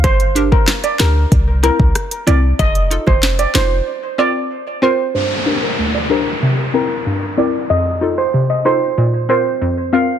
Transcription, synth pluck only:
\new Staff \with { instrumentName = "Synth pluck" } { \time 4/4 \key g \minor \tempo 4 = 94 << { r8 <d' g' bes'>8 r8 <d' g' bes'>8 r8 <c' e' bes'>8 r8 <c' e' bes'>8 | r8 <ees' f' a'>8 r8 <ees' f' c''>8 r8 <c' f' bes'>8 r8 <c' f' bes'>8 | r8 <d' g' bes'>8 r8 <d' g' c''>8 r8 <c' e' bes'>8 r8 <c' e' bes'>8 | r8 <ees' f' a'>8 r8 <ees' f' a'>8 r8 <c' f' bes'>8 r8 <c' f' bes'>8 | } \\ { r1 | r1 | g,4 d,4 c4 g,4 | f,4 c4 bes,4 f,4 | } >> }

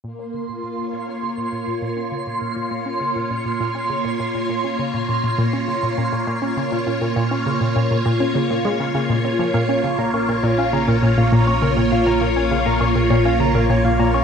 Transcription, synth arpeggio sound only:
\new Staff \with { instrumentName = "Synth arpeggio sound" } { \clef bass \time 4/4 \key bes \minor \tempo 4 = 101 bes,16 des'16 des16 bes,16 bes,16 bes,16 bes,16 des'16 des16 bes,16 bes,16 bes,16 bes,16 des'16 des16 bes,16 | bes,16 bes,16 bes,16 des'16 des16 bes,16 bes,16 bes,16 bes,16 des'16 des16 bes,16 bes,16 bes,16 bes,16 des'16 | des16 bes,16 bes,16 bes,16 bes,16 des'16 des16 bes,16 bes,16 bes,16 bes,16 des'16 des16 bes,16 bes,16 bes,16 | bes,16 des'16 des16 bes,16 bes,16 bes,16 bes,16 des'16 des16 bes,16 aes16 des16 des16 bes,16 des'16 f16 |
bes,16 des'16 des16 bes,16 bes,16 bes,16 bes,16 des'16 des16 bes,16 bes,16 bes,16 bes,16 des'16 des16 bes,16 | bes,16 bes,16 bes,16 des'16 des16 bes,16 bes,16 bes,16 bes,16 des'16 des16 bes,16 bes,16 bes,16 bes,16 des'16 | }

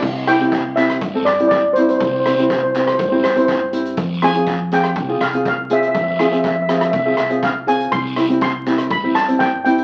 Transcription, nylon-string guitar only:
\new Staff \with { instrumentName = "Nylon-string guitar" } { \time 4/4 \key c \major \tempo 4 = 122 r8 <c' e' g'>16 <c' e' g'>8 r16 <c' e' g'>8 r16 <c' e' a'>16 r16 <c' e' g'>8 r16 <c' e' g'>8 | r8 <c' e' g'>16 <c' e' g'>8 r16 <c' e' g'>8 r16 <c' e' g'>16 r16 <c' e' g'>8 r16 <c' e' g'>8 | r8 <c' f' aes'>16 <c' f' aes'>8 r16 <c' f' aes'>8 r16 <c' f' aes'>16 r16 <c' f' aes'>8 r16 <c' f' aes'>8 | r8 <c' f' aes'>16 <c' f' aes'>8 r16 <c' f' aes'>8 r16 <c' f' aes'>16 r16 <c' f' aes'>8 r16 <c' f' aes'>8 |
r8 <c' e' g'>16 <c' e' g'>8 r16 <c' e' g'>8 r16 <c' e' g'>16 r16 <c' e' g'>8 r16 <c' e' g'>8 | }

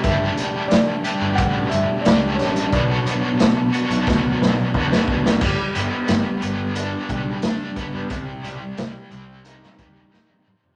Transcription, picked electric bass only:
\new Staff \with { instrumentName = "Picked electric bass" } { \clef bass \time 4/4 \key g \major \tempo 4 = 89 g,,8 r4 r16 g,,16 a,,8 g,,16 r16 cis,8 a,,8 | b,,8 r4 r16 b,,16 d,8 b,,16 r16 e,8 d,8 | g,,16 r16 g,,16 r16 g,,16 r16 g,,4 b,,8 r8. g,16 | c,16 r16 c,16 r16 c,16 r16 c,4 ees,8 r8. c16 | }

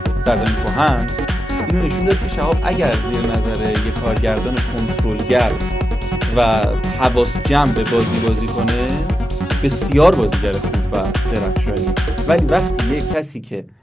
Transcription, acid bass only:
\new Staff \with { instrumentName = "Acid bass" } { \clef bass \time 4/4 \key fis \major \tempo 4 = 146 fis16 r16 ais16 g16 r16 fis'16 fis16 r16 fis16 fis16 r16 cis'16 fis16 r16 cis'16 fis16 | r16 fis'16 fis16 r16 fis16 ais16 r16 fis16 fis16 r16 ais16 g16 r16 fis'16 fis16 r16 | fis16 ais16 r16 fis16 fis16 r16 ais16 g16 r16 fis'16 fis16 r16 fis16 ais16 r16 fis16 | fis16 r16 ais16 g16 r16 fis'16 fis16 r16 fis16 ais16 r16 fis16 fis16 r16 ais16 g16 |
r16 fis'16 fis16 r16 fis16 ais16 r16 fis16 fis16 r16 g16 fis16 r16 fis'16 eis16 r16 | fis16 r16 ais16 g16 r16 fis'16 fis16 r16 fis16 ais16 r16 fis16 fis16 r16 ais16 g16 | r16 fis'16 fis16 r16 fis16 ais16 r16 fis16 fis16 r16 ais16 g16 r16 fis'16 fis16 r16 | fis16 ais16 r16 fis16 fis16 r16 ais16 g16 r16 fis'16 fis16 r16 fis16 ais16 r16 fis16 | }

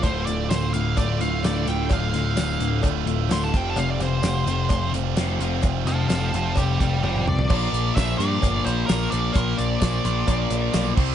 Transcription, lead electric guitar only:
\new Staff \with { instrumentName = "Lead electric guitar" } { \time 4/4 \key bes \lydian \tempo 4 = 129 c''8 d''8 c''8 f''8 d''8 f''8 d''8 g''8 | f''2 r4 c'''16 a''16 g''16 a''16 | f''16 d''16 c''2 r4. | r8 <f'' a''>8 <f'' a''>8 <f'' a''>8 <d'' g''>8 <d'' g''>8 <d'' g''>8 d''8 |
d''8 d''8 e''8 d''4 c''8 bes'8 d''8 | bes'8 d''8 d''2~ d''8 r8 | }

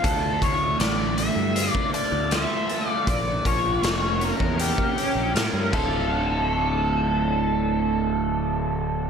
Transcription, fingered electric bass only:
\new Staff \with { instrumentName = "Fingered electric bass" } { \clef bass \time 4/4 \key d \minor \tempo 4 = 79 d,8 d,8 a,,8. g,8 r8 d,8 r8. | bes,,8 bes,,8 f,,8. e,8 r8 bes,,16 a,16 g,16 d,,8~ | d,,1 | }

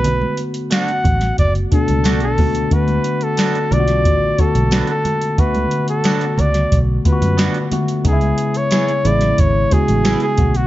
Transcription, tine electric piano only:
\new Staff \with { instrumentName = "Tine electric piano" } { \time 4/4 \key d \lydian \tempo 4 = 90 <d a b fis'>4 r4. <b, a b d'>4 <d a b fis'>8 | <d a b fis'>4 r8 <d a b eis' fis'>4 <d a b fis'>4 r8 | <d a b fis'>4. r4 <d a b eis' fis'>4 <d a b fis'>8 | <cis gis b dis' e'>4 r8 <cis gis b e'>4 <cis gis b fis'>4 <d a b fis'>8 | }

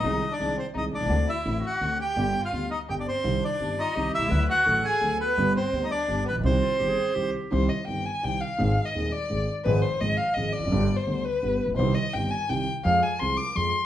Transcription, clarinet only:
\new Staff \with { instrumentName = "Clarinet" } { \time 3/4 \key c \minor \tempo 4 = 169 r2. | r2. | r2. | r4. f'8 g'4 |
b'4 a'2 | r2. | r8 f'8 g'16 aes'8. g'4 | r2. |
r2. | r2. | r2. | r2. |
r2. | }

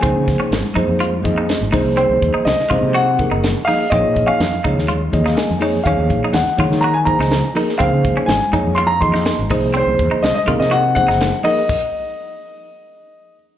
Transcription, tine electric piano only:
\new Staff \with { instrumentName = "Tine electric piano" } { \time 4/4 \key aes \mixolydian \tempo 4 = 124 << { r1 | r1 | r2 r8 des''16 f''16 aes''4 | r1 |
r1 | r1 | r1 | } \\ { <f bes ees' aes' c''>4 r8 <f bes ees' aes' c''>8 r8 <f bes ees' aes' ees''>8 r8 <f bes ees' aes' c''>8~ | <f bes ees' aes' c''>4 r8 <f bes ees' aes' c''>8 r8 <f bes ees' aes' bes'>8 r8 <f bes ees' aes' ees''>8 | <f bes ees' aes' des''>4 r8 <f bes ees' aes' des''>8 r8 <f bes ees' aes' ees''>8 r8 <f bes ees' aes' des''>8 | <f bes ees' aes' des''>4 r8 <f bes ees' aes' des''>8 r8 <f bes ees' aes' c''>8 r8 <f bes ees' aes' bes'>8 |
<f bes ees' aes' c''>4 r8 <f bes ees' aes' des''>8 r8 <f bes ees' aes' ees''>8 r8 <f bes ees' aes' c''>8~ | <f bes ees' aes' c''>4 r8 <f bes ees' aes' bes'>8 r8 <f bes ees' aes' c''>8 r8 <f bes ees' aes' bes'>8 | r1 | } >> }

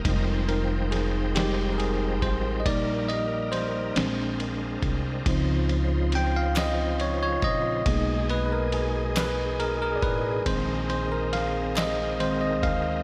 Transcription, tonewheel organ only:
\new Staff \with { instrumentName = "Tonewheel organ" } { \time 6/8 \key bes \mixolydian \tempo 4. = 46 << { <bes' ees''>16 r2 r8. | r2. | r2. | r2. |
r2. | } \\ { <f c' ees' g''>2. | <g bes ees' bes'>4. <aes c' d' bes'>4. | <des f ees' c''>2. | <ces aes ees' aes'>2. |
<aes c' ees' bes'>2. | } >> }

